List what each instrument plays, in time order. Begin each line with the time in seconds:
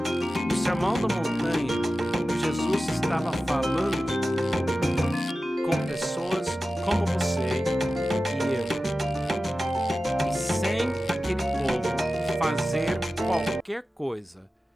Already playing: upright bass F2, grand piano C3 C4 C5
0.05 vibraphone C4 F4, high bongo, high conga, high timbale, long guiro, claves, maracas
0.20 grand piano F3 F4 G4, vibraphone A#3 D4, high bongo, high conga, maracas
0.35 vibraphone A3 C4, high bongo, high conga, high timbale, low timbale, short guiro, maracas
0.50 upright bass C2, grand piano F3 F4 G4, high bongo, high conga, high timbale, short guiro, maracas
0.64 grand piano C3 C4 C5, high bongo, high conga, low conga, high timbale, long guiro, claves, maracas
0.80 grand piano F3 F4 G4, high bongo, high conga, low conga, maracas
0.95 upright bass A#1, high bongo, low bongo, high conga, high timbale, low timbale, short guiro, maracas
1.09 grand piano A#2 A#3 A#4, high conga, high timbale, short guiro, claves, maracas
1.24 grand piano A#2 A#3 A#4, vibraphone A#3 D4, high bongo, high conga, long guiro, maracas
1.39 grand piano D3 D4 F4, high bongo, high conga, high timbale, maracas
1.54 high bongo, high conga, high timbale, low timbale, short guiro, claves, maracas
1.69 upright bass F2, grand piano A#2 A#3 A#4, vibraphone D4 F4, high bongo, high conga, short guiro, maracas
1.84 high bongo, high conga, high timbale, long guiro, maracas
1.99 grand piano A#2 A#3 A#4, high bongo, high conga, high timbale, maracas
2.13 upright bass D#2, high bongo, low bongo, high conga, high timbale, low timbale, short guiro, claves, maracas
2.28 grand piano A#2 A#3 A#4, high conga, short guiro, maracas
2.43 vibraphone A#3 D#4, high bongo, high timbale, long guiro, claves, maracas
2.58 grand piano D#3 D#4 F4, vibraphone A#3 D4, high bongo, high conga, maracas
2.73 vibraphone G3 C4, high bongo, high conga, high timbale, low timbale, short guiro, maracas
2.88 upright bass A#1, grand piano D#3 D#4 F4, high bongo, high conga, high timbale, short guiro, maracas
3.03 grand piano A#2 A#3 A#4, high bongo, high conga, low conga, high timbale, long guiro, claves, maracas
3.18 grand piano D#3 D#4 F4, high bongo, high conga, maracas
3.33 upright bass C2, high bongo, low bongo, high conga, high timbale, low timbale, short guiro, maracas
3.48 grand piano C3 C4 C5, high conga, high timbale, short guiro, claves, maracas
3.62 grand piano C3 C4 C5, vibraphone C4 E4, high bongo, high conga, long guiro, maracas
3.78 grand piano E3 E4 G4, high bongo, high conga, high timbale, maracas
3.93 high bongo, high conga, high timbale, low timbale, short guiro, claves, maracas
4.07 upright bass G2, grand piano C3 C4 C5, vibraphone E4 G4, high bongo, high conga, short guiro, maracas
4.23 high bongo, high conga, high timbale, long guiro, maracas
4.37 grand piano C3 C4 C5, high bongo, high conga, high timbale, maracas
4.53 upright bass F2, high bongo, low bongo, high conga, high timbale, low timbale, short guiro, claves, maracas
4.67 grand piano A#2 A#3 A#4, high conga, short guiro, maracas
4.82 upright bass F2, grand piano A#3 C4 F4, vibraphone C4 F4, low bongo, low conga, high timbale, long guiro, claves, maracas
4.97 upright bass F2, grand piano A#3 C4 F4, low bongo, low conga, high timbale, long guiro, claves, maracas
5.03 vibraphone A#3 D4
5.13 vibraphone F3 C4
5.28 vibraphone D4 F4
5.36 vibraphone G4
5.42 vibraphone C4 F4
5.57 vibraphone A4 C5
5.72 upright bass F2, grand piano A3 C4 F4, low bongo, low conga, high timbale, long guiro, claves, maracas
5.88 vibraphone A#4 D5
6.01 grand piano C3 C4 C5, high bongo, high conga, high timbale, long guiro, maracas
6.17 high bongo, high conga, maracas
6.31 grand piano F3 F4 F5, high bongo, high conga, high timbale, low timbale, short guiro, claves, maracas
6.46 upright bass F2, grand piano A#3 A#4 A#5, high bongo, high conga, short guiro, maracas
6.61 vibraphone D5 F5, high bongo, high conga, high timbale, long guiro, maracas
6.76 grand piano F3 F4 F5, high bongo, high conga, maracas
6.91 upright bass F2, grand piano A#3 A#4 A#5, high bongo, low bongo, high conga, high timbale, low timbale, short guiro, claves, maracas
7.06 grand piano C3 C4 C5, high conga, short guiro, maracas
7.21 vibraphone A4 D5, high bongo, high conga, high timbale, long guiro, claves, maracas
7.36 grand piano A3 A4 A5, high bongo, high conga, maracas
7.51 vibraphone A4 C5, high bongo, high conga, high timbale, low timbale, short guiro, maracas
7.65 upright bass C2, grand piano C3 C4 C5, vibraphone A4 C5, high bongo, high conga, short guiro, maracas
7.81 high bongo, high conga, low conga, high timbale, long guiro, claves, maracas
7.95 grand piano F3 F4 F5, vibraphone A4 C5, high bongo, high conga, maracas
8.10 upright bass G1, grand piano A3 A4 A5, high bongo, low bongo, high conga, high timbale, low timbale, short guiro, maracas
8.25 vibraphone A#4 D5, high conga, high timbale, short guiro, claves, maracas
8.39 grand piano A#2 A#3 A#4, high bongo, high conga, high timbale, long guiro, maracas
8.55 high bongo, high conga, maracas
8.70 grand piano D3 D4 D5, high bongo, high conga, high timbale, low timbale, short guiro, claves, maracas
8.84 upright bass D2, grand piano G3 G4 G5, high bongo, high conga, short guiro, maracas
8.99 vibraphone D5 F5, high bongo, high conga, high timbale, long guiro, maracas
9.15 grand piano D3 D4 D5, high bongo, high conga, maracas
9.29 upright bass F2, grand piano G3 G4 G5, high bongo, low bongo, high conga, high timbale, low timbale, short guiro, claves, maracas
9.44 grand piano C3 C4 C5, high conga, short guiro, maracas
9.59 vibraphone C5 G5, high bongo, high conga, high timbale, long guiro, claves, maracas
9.75 grand piano A3 A4 A5, high bongo, high conga, maracas
9.89 vibraphone C5 F5, high bongo, high conga, high timbale, low timbale, short guiro, maracas
10.04 upright bass C2, grand piano C3 C4 C5, vibraphone D5 F5, high bongo, high conga, short guiro, maracas
10.19 high bongo, high conga, low conga, high timbale, long guiro, claves, maracas
10.34 grand piano F3 F4 F5, vibraphone A4 C5, high bongo, high conga, maracas
10.49 upright bass F#1, grand piano A3 A4 A5, high bongo, low bongo, high conga, high timbale, low timbale, short guiro, maracas
10.64 vibraphone A#4 C#5, high conga, high timbale, short guiro, claves, maracas
10.79 grand piano A#2 A#3 A#4, high bongo, high conga, high timbale, long guiro, maracas
10.94 high bongo, high conga, maracas
11.08 grand piano C#3 C#4 C#5, high bongo, high conga, high timbale, low timbale, short guiro, claves, maracas
11.24 upright bass C#2, grand piano F#3 F#4 F#5, high bongo, high conga, short guiro, maracas
11.39 vibraphone C#5 F5, high bongo, high conga, high timbale, long guiro, maracas
11.53 grand piano C#3 C#4 C#5, high bongo, high conga, maracas
11.68 upright bass D#2, grand piano F#3 F#4 F#5, high bongo, low bongo, high conga, high timbale, low timbale, short guiro, claves, maracas
11.83 grand piano A#2 A#3 A#4, high conga, short guiro, maracas
11.98 vibraphone A#4 D#5, high bongo, high conga, high timbale, long guiro, claves, maracas
12.13 grand piano F3 F4 F5, high bongo, high conga, maracas
12.28 vibraphone A#4 D5, high bongo, high conga, high timbale, low timbale, short guiro, maracas
12.43 upright bass A#1, grand piano A#2 A#3 A#4, vibraphone A#4 D5, high bongo, high conga, short guiro, maracas
12.57 high bongo, high conga, low conga, high timbale, long guiro, claves, maracas
12.73 grand piano D#3 D#4 D#5, high bongo, high conga, maracas
12.87 upright bass F1, grand piano F3 F4 F5, high bongo, low bongo, high conga, high timbale, low timbale, short guiro, maracas
13.02 high conga, high timbale, short guiro, claves, maracas
13.17 grand piano A2 A3 A4, vibraphone C5 F5, high bongo, high conga, high timbale, long guiro, maracas
13.32 vibraphone A#4 D5, high bongo, high conga, maracas
13.47 grand piano C3 C4 C5, high bongo, high conga, high timbale, low timbale, short guiro, claves, maracas